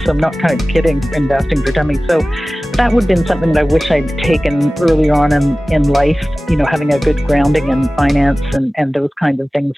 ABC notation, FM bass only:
X:1
M:4/4
L:1/8
Q:"Swing 16ths" 1/4=112
K:F#m
V:1 name="FM bass" clef=bass
F,,, z F,,,3 F,,,2 E,,, | F,,, z F,,,3 F,,,3 | F,,, z F,,,3 F,,,2 E,,, | F,,, z F,,,3 z F,,,2 |]